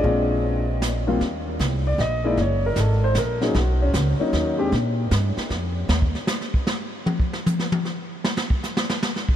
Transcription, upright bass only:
X:1
M:3/4
L:1/8
Q:"Swing" 1/4=154
K:Bbmix
V:1 name="Upright bass" clef=bass
B,,,6 | E,,2 C,,2 B,,,2 | _G,,,2 A,,,2 B,,,2 | =B,,,2 ^C,, z ^D,,2 |
B,,2 G,, z F,,2 | E,, z4 z | z6 | z6 |]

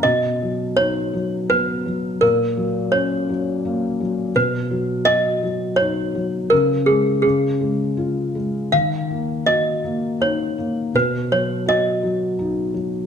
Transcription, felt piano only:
X:1
M:3/4
L:1/8
Q:1/4=83
K:Blyd
V:1 name="Felt piano" clef=bass
B,, F, D F, B, F, | A,, F, C F, A, F, | B,, F,2 F, D F, | C, G, C, G, E G, |
D, A, F A, D A, | B,, F, F F, D F, |]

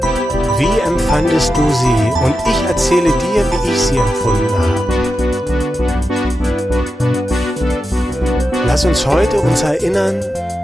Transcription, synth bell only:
X:1
M:4/4
L:1/16
Q:1/4=99
K:Em
V:1 name="Synth bell"
b2 z b b z2 a z2 b2 b z a z | b2 z b b z2 a z2 b2 b3 z | z16 | z16 |]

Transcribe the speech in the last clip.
wie empfandest du sie? Und ich erzähle dir, wie ich sie empfunden habe. Lass uns heute uns erinnern